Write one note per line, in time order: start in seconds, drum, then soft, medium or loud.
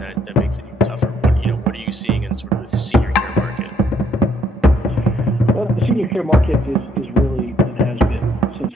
0.08 taiko high soft
0.17 taiko high medium
0.29 taiko high soft
0.37 taiko medium
0.37 taiko low-mid loud
0.37 taiko high medium
0.51 taiko high soft
0.73 taiko high soft
0.81 taiko low-mid loud
0.81 taiko high medium
1.02 taiko low-mid loud
1.02 taiko high soft
1.15 taiko high soft
1.24 taiko medium
1.24 taiko mid loud
1.24 taiko high medium
1.37 taiko high soft
1.45 taiko mid loud
1.45 taiko high soft
1.58 taiko high soft
1.66 taiko high medium
1.79 taiko high soft
1.88 taiko high medium
2.01 taiko high soft
2.09 taiko medium
2.09 taiko mid medium
2.09 taiko high medium
2.22 taiko high soft
2.31 taiko high medium
2.44 taiko high soft
2.52 taiko mid loud
2.52 taiko high medium
2.73 taiko mid loud
2.73 taiko high medium
2.86 taiko high soft
2.94 taiko loud
2.94 taiko low-mid loud
2.94 taiko high medium
3.08 taiko high soft
3.16 taiko rim medium
3.16 taiko high medium
3.29 taiko high soft
3.37 taiko low-mid medium
3.37 taiko high medium
3.50 taiko high soft
3.59 taiko high medium
3.71 taiko high soft
3.79 taiko medium
3.79 taiko low-mid medium
3.79 taiko high medium
3.92 taiko low-mid medium
3.92 taiko high soft
4.00 taiko low-mid medium
4.00 taiko high medium
4.13 taiko low-mid medium
4.13 taiko high soft
4.22 taiko low-mid loud
4.22 taiko high medium
4.43 taiko high medium
4.57 taiko high soft
4.64 taiko loud
4.64 taiko low-mid loud
4.64 taiko mid loud
4.64 taiko high medium
4.77 taiko high soft
4.85 taiko low-mid medium
4.85 taiko mid medium
4.85 taiko high soft
4.97 taiko low-mid medium
4.97 taiko mid medium
4.97 taiko high soft
5.06 taiko low-mid medium
5.06 taiko mid medium
5.06 taiko high medium
5.19 taiko low-mid medium
5.19 taiko mid medium
5.19 taiko high soft
5.27 taiko low-mid medium
5.27 taiko mid medium
5.27 taiko high medium
5.40 taiko low-mid medium
5.40 taiko mid medium
5.40 taiko high soft
5.48 taiko low-mid loud
5.48 taiko mid medium
5.48 taiko high medium
5.62 taiko high soft
5.69 taiko low-mid medium
5.69 taiko mid medium
5.69 taiko high medium
5.82 taiko low-mid medium
5.82 taiko mid medium
5.82 taiko high soft
5.91 taiko high medium
6.03 taiko high soft
6.12 taiko high medium
6.25 taiko high soft
6.33 taiko loud
6.33 taiko low-mid medium
6.33 taiko high medium
6.46 taiko high soft
6.54 taiko low-mid medium
6.54 taiko high medium
6.67 taiko high soft
6.75 taiko high medium
6.88 taiko high soft
6.97 taiko high medium
7.09 taiko high soft
7.17 taiko medium
7.17 taiko low-mid loud
7.17 taiko high medium
7.30 taiko high soft
7.39 taiko high medium
7.52 taiko high soft
7.59 taiko low-mid loud
7.59 taiko high medium
7.79 taiko low-mid loud
7.79 taiko high medium
7.93 taiko high soft
8.01 taiko loud
8.01 taiko mid loud
8.01 taiko high medium
8.14 taiko high soft
8.22 taiko mid medium
8.34 taiko high soft
8.43 taiko high medium
8.56 taiko high soft
8.64 taiko high medium